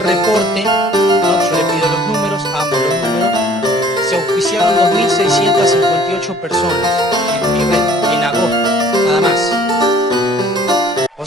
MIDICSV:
0, 0, Header, 1, 2, 480
1, 0, Start_track
1, 0, Key_signature, -1, "major"
1, 0, Tempo, 587084
1, 766, Time_signature, 6, 3, 24, 8
1, 1249, Tempo, 604230
1, 3169, Tempo, 642398
1, 5089, Tempo, 601805
1, 7009, Tempo, 587659
1, 8762, End_track
2, 0, Start_track
2, 0, Title_t, "Harpsichord"
2, 0, Program_c, 0, 6
2, 43, Note_on_c, 0, 53, 59
2, 63, Note_on_c, 0, 69, 91
2, 177, Note_off_c, 0, 69, 0
2, 194, Note_on_c, 0, 72, 91
2, 219, Note_off_c, 0, 53, 0
2, 280, Note_on_c, 0, 55, 57
2, 295, Note_on_c, 0, 76, 77
2, 302, Note_off_c, 0, 72, 0
2, 455, Note_off_c, 0, 55, 0
2, 495, Note_off_c, 0, 76, 0
2, 530, Note_on_c, 0, 57, 54
2, 547, Note_on_c, 0, 77, 76
2, 701, Note_off_c, 0, 57, 0
2, 741, Note_off_c, 0, 77, 0
2, 763, Note_on_c, 0, 62, 33
2, 764, Note_on_c, 0, 55, 58
2, 776, Note_on_c, 0, 79, 86
2, 891, Note_off_c, 0, 79, 0
2, 893, Note_on_c, 0, 77, 74
2, 938, Note_off_c, 0, 55, 0
2, 999, Note_on_c, 0, 53, 53
2, 1010, Note_off_c, 0, 77, 0
2, 1014, Note_on_c, 0, 76, 85
2, 1132, Note_off_c, 0, 76, 0
2, 1146, Note_on_c, 0, 74, 78
2, 1177, Note_off_c, 0, 53, 0
2, 1249, Note_on_c, 0, 52, 57
2, 1258, Note_off_c, 0, 74, 0
2, 1258, Note_on_c, 0, 72, 84
2, 1372, Note_off_c, 0, 72, 0
2, 1377, Note_on_c, 0, 69, 73
2, 1420, Note_off_c, 0, 52, 0
2, 1453, Note_off_c, 0, 62, 0
2, 1477, Note_on_c, 0, 50, 52
2, 1488, Note_on_c, 0, 71, 70
2, 1491, Note_off_c, 0, 69, 0
2, 1690, Note_off_c, 0, 71, 0
2, 1737, Note_on_c, 0, 74, 71
2, 1935, Note_off_c, 0, 74, 0
2, 1982, Note_on_c, 0, 71, 71
2, 1997, Note_off_c, 0, 50, 0
2, 2093, Note_off_c, 0, 71, 0
2, 2099, Note_on_c, 0, 74, 74
2, 2194, Note_on_c, 0, 48, 47
2, 2210, Note_on_c, 0, 72, 75
2, 2211, Note_off_c, 0, 74, 0
2, 2326, Note_off_c, 0, 72, 0
2, 2344, Note_on_c, 0, 76, 64
2, 2369, Note_off_c, 0, 48, 0
2, 2440, Note_on_c, 0, 46, 48
2, 2453, Note_off_c, 0, 76, 0
2, 2457, Note_on_c, 0, 79, 74
2, 2569, Note_off_c, 0, 79, 0
2, 2584, Note_on_c, 0, 77, 56
2, 2614, Note_off_c, 0, 46, 0
2, 2685, Note_on_c, 0, 45, 47
2, 2693, Note_off_c, 0, 77, 0
2, 2700, Note_on_c, 0, 76, 67
2, 2858, Note_off_c, 0, 45, 0
2, 2897, Note_off_c, 0, 76, 0
2, 2918, Note_on_c, 0, 48, 46
2, 2936, Note_on_c, 0, 74, 73
2, 3052, Note_off_c, 0, 74, 0
2, 3072, Note_on_c, 0, 72, 61
2, 3182, Note_off_c, 0, 72, 0
2, 3186, Note_on_c, 0, 70, 61
2, 3295, Note_off_c, 0, 70, 0
2, 3309, Note_on_c, 0, 69, 60
2, 3416, Note_off_c, 0, 69, 0
2, 3424, Note_on_c, 0, 67, 55
2, 3444, Note_off_c, 0, 48, 0
2, 3534, Note_off_c, 0, 67, 0
2, 3546, Note_on_c, 0, 64, 57
2, 3653, Note_on_c, 0, 65, 46
2, 3656, Note_off_c, 0, 64, 0
2, 3656, Note_on_c, 0, 53, 44
2, 3714, Note_off_c, 0, 65, 0
2, 3723, Note_on_c, 0, 67, 46
2, 3778, Note_on_c, 0, 65, 39
2, 3782, Note_off_c, 0, 67, 0
2, 3829, Note_off_c, 0, 53, 0
2, 3842, Note_off_c, 0, 65, 0
2, 3848, Note_on_c, 0, 67, 43
2, 3892, Note_on_c, 0, 52, 38
2, 3910, Note_off_c, 0, 67, 0
2, 3915, Note_on_c, 0, 65, 46
2, 3971, Note_on_c, 0, 67, 42
2, 3976, Note_off_c, 0, 65, 0
2, 4032, Note_on_c, 0, 65, 46
2, 4036, Note_off_c, 0, 67, 0
2, 4069, Note_off_c, 0, 52, 0
2, 4100, Note_off_c, 0, 65, 0
2, 4104, Note_on_c, 0, 67, 48
2, 4144, Note_on_c, 0, 50, 40
2, 4168, Note_off_c, 0, 67, 0
2, 4183, Note_on_c, 0, 65, 45
2, 4237, Note_on_c, 0, 67, 47
2, 4240, Note_off_c, 0, 65, 0
2, 4299, Note_off_c, 0, 67, 0
2, 4300, Note_on_c, 0, 65, 45
2, 4316, Note_off_c, 0, 50, 0
2, 4363, Note_off_c, 0, 65, 0
2, 4366, Note_on_c, 0, 67, 45
2, 4385, Note_on_c, 0, 48, 41
2, 4427, Note_on_c, 0, 65, 47
2, 4428, Note_off_c, 0, 67, 0
2, 4490, Note_off_c, 0, 65, 0
2, 4494, Note_on_c, 0, 67, 44
2, 4555, Note_off_c, 0, 67, 0
2, 4572, Note_on_c, 0, 65, 58
2, 4868, Note_off_c, 0, 65, 0
2, 4894, Note_off_c, 0, 48, 0
2, 5088, Note_on_c, 0, 41, 45
2, 5105, Note_on_c, 0, 69, 70
2, 5217, Note_off_c, 0, 69, 0
2, 5233, Note_on_c, 0, 70, 59
2, 5321, Note_off_c, 0, 41, 0
2, 5340, Note_on_c, 0, 53, 40
2, 5341, Note_off_c, 0, 70, 0
2, 5350, Note_on_c, 0, 72, 66
2, 5459, Note_off_c, 0, 72, 0
2, 5465, Note_on_c, 0, 70, 59
2, 5569, Note_on_c, 0, 57, 38
2, 5571, Note_on_c, 0, 60, 39
2, 5576, Note_off_c, 0, 70, 0
2, 5581, Note_on_c, 0, 72, 67
2, 5585, Note_off_c, 0, 53, 0
2, 5694, Note_off_c, 0, 72, 0
2, 5701, Note_on_c, 0, 76, 68
2, 5742, Note_off_c, 0, 57, 0
2, 5743, Note_off_c, 0, 60, 0
2, 5810, Note_on_c, 0, 38, 45
2, 5814, Note_off_c, 0, 76, 0
2, 5826, Note_on_c, 0, 74, 76
2, 5937, Note_off_c, 0, 74, 0
2, 5952, Note_on_c, 0, 72, 68
2, 6041, Note_on_c, 0, 53, 35
2, 6044, Note_off_c, 0, 38, 0
2, 6059, Note_on_c, 0, 74, 65
2, 6061, Note_off_c, 0, 72, 0
2, 6176, Note_off_c, 0, 74, 0
2, 6180, Note_on_c, 0, 76, 60
2, 6294, Note_on_c, 0, 57, 35
2, 6297, Note_off_c, 0, 76, 0
2, 6300, Note_off_c, 0, 53, 0
2, 6301, Note_on_c, 0, 62, 36
2, 6314, Note_on_c, 0, 77, 72
2, 6467, Note_off_c, 0, 57, 0
2, 6472, Note_off_c, 0, 62, 0
2, 6538, Note_on_c, 0, 46, 49
2, 6545, Note_off_c, 0, 77, 0
2, 6551, Note_on_c, 0, 76, 83
2, 6662, Note_off_c, 0, 76, 0
2, 6686, Note_on_c, 0, 77, 64
2, 6768, Note_off_c, 0, 46, 0
2, 6785, Note_on_c, 0, 58, 40
2, 6789, Note_off_c, 0, 77, 0
2, 6798, Note_on_c, 0, 76, 68
2, 6904, Note_off_c, 0, 76, 0
2, 6913, Note_on_c, 0, 74, 63
2, 7016, Note_on_c, 0, 55, 41
2, 7021, Note_off_c, 0, 74, 0
2, 7027, Note_on_c, 0, 72, 77
2, 7028, Note_off_c, 0, 58, 0
2, 7252, Note_on_c, 0, 53, 36
2, 7260, Note_off_c, 0, 72, 0
2, 7267, Note_off_c, 0, 55, 0
2, 7269, Note_on_c, 0, 70, 69
2, 7493, Note_on_c, 0, 58, 39
2, 7494, Note_off_c, 0, 53, 0
2, 7570, Note_off_c, 0, 70, 0
2, 7637, Note_on_c, 0, 69, 67
2, 7731, Note_on_c, 0, 62, 38
2, 7741, Note_on_c, 0, 67, 67
2, 7747, Note_off_c, 0, 58, 0
2, 7747, Note_off_c, 0, 69, 0
2, 7943, Note_off_c, 0, 67, 0
2, 7974, Note_off_c, 0, 62, 0
2, 7976, Note_on_c, 0, 47, 49
2, 7992, Note_on_c, 0, 71, 69
2, 8207, Note_off_c, 0, 47, 0
2, 8208, Note_on_c, 0, 55, 40
2, 8341, Note_off_c, 0, 71, 0
2, 8345, Note_on_c, 0, 72, 64
2, 8443, Note_on_c, 0, 62, 39
2, 8447, Note_on_c, 0, 65, 43
2, 8458, Note_off_c, 0, 72, 0
2, 8459, Note_on_c, 0, 74, 78
2, 8460, Note_off_c, 0, 55, 0
2, 8618, Note_off_c, 0, 62, 0
2, 8621, Note_off_c, 0, 65, 0
2, 8659, Note_off_c, 0, 74, 0
2, 8679, Note_on_c, 0, 48, 48
2, 8687, Note_on_c, 0, 76, 84
2, 8762, Note_off_c, 0, 48, 0
2, 8762, Note_off_c, 0, 76, 0
2, 8762, End_track
0, 0, End_of_file